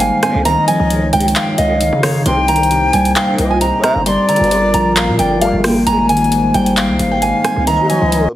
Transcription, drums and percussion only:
0.00 closed hi-hat
0.23 cross-stick, closed hi-hat
0.45 closed hi-hat
0.68 closed hi-hat
0.90 closed hi-hat
1.13 closed hi-hat
1.20 closed hi-hat
1.28 closed hi-hat
1.36 clap, closed hi-hat
1.58 closed hi-hat
1.81 closed hi-hat
2.03 cross-stick, open hi-hat
2.26 closed hi-hat
2.48 closed hi-hat
2.56 closed hi-hat
2.63 closed hi-hat
2.71 closed hi-hat
2.93 closed hi-hat
3.05 closed hi-hat
3.16 clap, closed hi-hat
3.38 closed hi-hat
3.61 closed hi-hat
3.84 cross-stick, closed hi-hat
4.06 closed hi-hat
4.29 closed hi-hat
4.36 closed hi-hat
4.44 closed hi-hat
4.51 closed hi-hat
4.74 closed hi-hat
4.96 clap, closed hi-hat
5.19 closed hi-hat
5.42 closed hi-hat
5.64 cross-stick, open hi-hat
5.87 closed hi-hat
6.09 closed hi-hat
6.17 closed hi-hat
6.24 closed hi-hat
6.32 closed hi-hat
6.54 closed hi-hat
6.66 closed hi-hat
6.77 clap, closed hi-hat
6.99 closed hi-hat
7.22 closed hi-hat
7.44 cross-stick, closed hi-hat
7.67 closed hi-hat
7.90 closed hi-hat
8.12 closed hi-hat

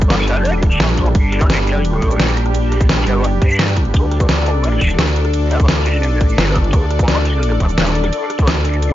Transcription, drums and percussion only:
0.02 kick, closed hi-hat, cabasa
0.10 snare, closed hi-hat, ride bell, cabasa
0.19 cross-stick
0.28 closed hi-hat, ride bell, cabasa
0.45 closed hi-hat, ride bell, cabasa
0.63 kick, closed hi-hat, ride bell, cabasa
0.71 cabasa
0.80 snare, closed hi-hat, ride bell
0.89 cabasa
0.97 kick, closed hi-hat, ride bell
1.06 closed hi-hat
1.15 kick, closed hi-hat, ride bell, cabasa
1.32 cross-stick, closed hi-hat, ride bell
1.41 kick, closed hi-hat, cabasa
1.50 snare, closed hi-hat, ride bell, cabasa
1.59 cross-stick
1.67 closed hi-hat, ride bell, cabasa
1.85 closed hi-hat, ride bell, cabasa
1.93 cross-stick
2.02 kick, closed hi-hat, ride bell
2.11 cabasa
2.20 snare, closed hi-hat, ride bell
2.28 cabasa
2.37 closed hi-hat, ride bell
2.46 cross-stick, closed hi-hat
2.54 closed hi-hat, ride bell, cabasa
2.72 cross-stick, closed hi-hat, ride bell, cabasa
2.81 kick, closed hi-hat, cabasa
2.89 snare, closed hi-hat, ride bell, cabasa
2.98 cross-stick
3.07 closed hi-hat, ride bell, cabasa
3.24 closed hi-hat, ride bell, cabasa
3.42 kick, closed hi-hat, ride bell, cabasa
3.50 cabasa
3.59 snare, closed hi-hat, ride bell
3.68 cabasa
3.77 kick, closed hi-hat, ride bell
3.85 closed hi-hat
3.94 kick, closed hi-hat, ride bell, cabasa
4.11 cross-stick, closed hi-hat, ride bell
4.20 kick, closed hi-hat, cabasa
4.29 snare, closed hi-hat, ride bell, cabasa
4.38 cross-stick
4.46 closed hi-hat, ride bell, cabasa
4.64 closed hi-hat, ride bell, cabasa
4.72 cross-stick
4.81 kick, closed hi-hat, ride bell
4.90 cabasa
4.99 snare, closed hi-hat, ride bell
5.07 cabasa
5.16 closed hi-hat, ride bell
5.25 cross-stick, closed hi-hat
5.34 closed hi-hat, ride bell, cabasa
5.51 cross-stick, closed hi-hat, ride bell, cabasa
5.60 kick, closed hi-hat, cabasa
5.68 snare, closed hi-hat, ride bell, cabasa
5.77 cross-stick
5.86 closed hi-hat, ride bell, cabasa
6.03 closed hi-hat, ride bell, cabasa
6.21 kick, closed hi-hat, ride bell, cabasa
6.29 cabasa
6.38 snare, closed hi-hat, ride bell
6.47 cabasa
6.56 kick, closed hi-hat, ride bell
6.64 closed hi-hat
6.73 kick, closed hi-hat, ride bell, cabasa
6.91 cross-stick, closed hi-hat, ride bell
6.99 kick, closed hi-hat, cabasa
7.08 snare, closed hi-hat, ride bell, cabasa
7.17 cross-stick
7.25 closed hi-hat, ride bell, cabasa
7.43 closed hi-hat, ride bell, cabasa
7.52 cross-stick
7.60 kick, closed hi-hat, ride bell
7.69 cabasa
7.78 snare, closed hi-hat, ride bell
7.86 cabasa
7.95 closed hi-hat, ride bell
8.04 cross-stick, closed hi-hat
8.13 closed hi-hat, ride bell, cabasa
8.30 cross-stick, closed hi-hat, ride bell, cabasa
8.39 kick, closed hi-hat, cabasa
8.47 snare, closed hi-hat, ride bell, cabasa
8.56 cross-stick
8.65 closed hi-hat, ride bell, cabasa
8.74 closed hi-hat
8.82 closed hi-hat, ride bell, cabasa

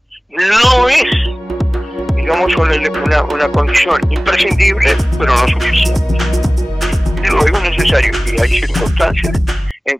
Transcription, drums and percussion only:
0.64 kick
0.77 djembe tone
1.01 clap, djembe tone
1.12 kick
1.26 djembe tone
1.50 djembe tone
1.60 kick
1.74 clap, djembe slap, djembe tone
1.99 djembe tone
2.09 kick
2.23 djembe tone
2.33 clap, djembe slap
2.46 djembe tone, djembe bass
2.57 kick
2.71 djembe tone
2.94 clap, djembe slap, djembe tone
3.06 kick
3.19 djembe tone
3.30 djembe slap
3.44 djembe tone
3.54 kick
3.68 clap, djembe tone
3.91 djembe slap, djembe tone
4.03 kick
4.16 djembe slap, djembe tone
4.26 clap, djembe bass
4.40 djembe tone
4.51 kick, low conga, maracas
4.64 djembe tone, maracas
4.88 clap, djembe tone, maracas
4.99 kick, maracas
5.12 high conga, djembe tone, maracas
5.37 djembe tone, maracas
5.47 kick, maracas
5.60 clap, djembe slap, djembe tone, maracas
5.72 high conga
5.85 djembe tone, maracas
5.95 kick, maracas
6.09 djembe tone, high conga, maracas
6.20 clap, djembe slap
6.33 djembe tone, djembe bass, maracas
6.43 kick, high conga, low conga, maracas
6.57 djembe tone, maracas
6.81 clap, djembe slap, djembe tone, maracas
6.92 kick, maracas
7.06 djembe tone, high conga, maracas
7.17 djembe slap
7.30 djembe tone, maracas
7.40 kick, maracas
7.54 clap, djembe tone, maracas
7.78 djembe slap, djembe tone, high conga, maracas
7.88 kick, maracas
8.02 djembe slap, djembe tone, maracas
8.14 clap, djembe bass
8.27 djembe tone, maracas
8.38 kick, crash, maracas
8.51 djembe tone, maracas
8.75 clap, high conga, djembe tone, maracas
8.86 kick, maracas
8.99 djembe tone, maracas
9.10 kick, high conga
9.23 djembe tone, high conga, maracas
9.34 kick, maracas
9.48 clap, djembe slap, djembe tone, maracas

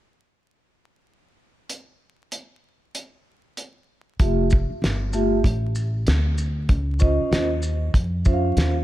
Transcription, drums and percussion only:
1.70 closed hi-hat
2.32 closed hi-hat
2.95 closed hi-hat
3.57 closed hi-hat
4.19 kick, closed hi-hat
4.50 kick, shaker
4.84 snare, closed hi-hat
5.13 shaker
5.44 kick, closed hi-hat
5.75 shaker
6.07 snare, closed hi-hat
6.38 shaker
6.69 kick, closed hi-hat
7.00 kick, shaker
7.33 snare, closed hi-hat
7.62 shaker
7.94 kick, closed hi-hat
8.25 kick, shaker
8.57 snare, closed hi-hat

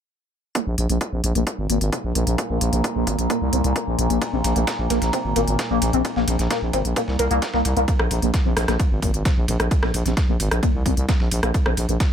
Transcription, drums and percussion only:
0.55 kick, closed hi-hat
0.78 closed hi-hat
0.89 closed hi-hat
1.01 kick, closed hi-hat
1.24 closed hi-hat
1.35 closed hi-hat
1.47 kick, closed hi-hat
1.70 closed hi-hat
1.81 closed hi-hat
1.92 kick, closed hi-hat
2.15 closed hi-hat
2.27 closed hi-hat
2.38 kick, closed hi-hat
2.61 closed hi-hat
2.73 closed hi-hat
2.84 kick, closed hi-hat
3.07 kick, closed hi-hat
3.19 closed hi-hat
3.30 kick, closed hi-hat
3.53 closed hi-hat
3.64 closed hi-hat
3.76 kick, closed hi-hat
3.99 closed hi-hat
4.10 closed hi-hat
4.22 kick, closed hi-hat, ride
4.44 closed hi-hat, ride
4.56 closed hi-hat
4.67 kick, snare, closed hi-hat, ride
4.90 snare, closed hi-hat, ride
5.02 snare, closed hi-hat
5.13 kick, closed hi-hat, ride
5.36 closed hi-hat, ride
5.47 closed hi-hat
5.59 kick, snare, closed hi-hat, ride
5.82 closed hi-hat, ride
5.93 closed hi-hat
6.05 kick, closed hi-hat, ride
6.16 snare
6.28 closed hi-hat, ride
6.39 snare, closed hi-hat
6.50 kick, snare, closed hi-hat, ride
6.73 kick, closed hi-hat, ride
6.85 closed hi-hat
6.96 kick, closed hi-hat, ride
7.08 snare
7.19 closed hi-hat, ride
7.31 closed hi-hat
7.42 kick, snare, closed hi-hat, ride
7.54 snare
7.65 closed hi-hat, ride
7.77 closed hi-hat
7.88 kick, closed hi-hat, ride
7.99 cross-stick
8.11 open hi-hat, ride
8.22 closed hi-hat
8.34 kick, snare, closed hi-hat, ride
8.57 cross-stick, snare, open hi-hat, ride
8.68 cross-stick, snare, closed hi-hat
8.80 kick, closed hi-hat, ride
9.02 kick, open hi-hat, ride
9.14 closed hi-hat
9.25 kick, snare, closed hi-hat, ride
9.48 open hi-hat, ride
9.60 cross-stick, closed hi-hat
9.71 kick, closed hi-hat, ride
9.83 cross-stick, snare
9.94 open hi-hat, ride
10.06 snare, closed hi-hat
10.17 kick, snare, closed hi-hat, ride
10.40 open hi-hat, ride
10.51 cross-stick, closed hi-hat
10.63 kick, closed hi-hat, ride
10.86 kick, open hi-hat, ride
10.97 closed hi-hat
11.09 kick, snare, closed hi-hat, ride
11.20 snare
11.31 open hi-hat, ride
11.43 cross-stick, closed hi-hat
11.54 kick, closed hi-hat, ride
11.66 cross-stick
11.77 open hi-hat, ride
11.89 closed hi-hat
12.00 kick, snare, closed hi-hat, ride

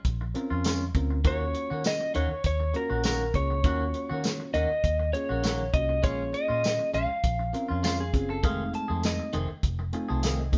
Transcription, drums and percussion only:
0.05 kick, closed hi-hat
0.35 closed hi-hat
0.64 snare, closed hi-hat, tambourine
0.95 kick, closed hi-hat
1.24 kick, closed hi-hat
1.54 closed hi-hat
1.84 snare, closed hi-hat, tambourine
2.14 closed hi-hat
2.44 kick, closed hi-hat
2.74 closed hi-hat
3.04 snare, closed hi-hat, tambourine
3.34 kick, closed hi-hat
3.64 kick, closed hi-hat
3.94 closed hi-hat
4.24 snare, closed hi-hat, tambourine
4.54 closed hi-hat
4.84 kick, closed hi-hat
5.14 closed hi-hat
5.44 snare, closed hi-hat, tambourine
5.74 kick, closed hi-hat
6.03 kick, closed hi-hat
6.34 closed hi-hat
6.64 snare, closed hi-hat, tambourine
6.94 closed hi-hat
7.24 kick, closed hi-hat
7.54 closed hi-hat
7.84 snare, closed hi-hat, tambourine
8.14 kick, closed hi-hat
8.44 kick, closed hi-hat
8.74 closed hi-hat
9.03 snare, closed hi-hat, tambourine
9.33 closed hi-hat
9.63 kick, closed hi-hat
9.93 closed hi-hat
10.23 snare, closed hi-hat, tambourine
10.53 kick, closed hi-hat

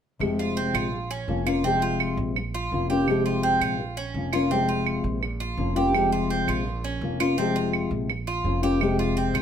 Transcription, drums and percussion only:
0.21 claves
0.75 claves
1.47 claves
2.00 claves
2.36 claves
3.08 claves
3.61 claves
4.33 claves
4.86 claves
5.23 claves
5.94 claves
6.48 claves
7.20 claves
7.73 claves
8.10 claves
8.81 claves
9.35 claves

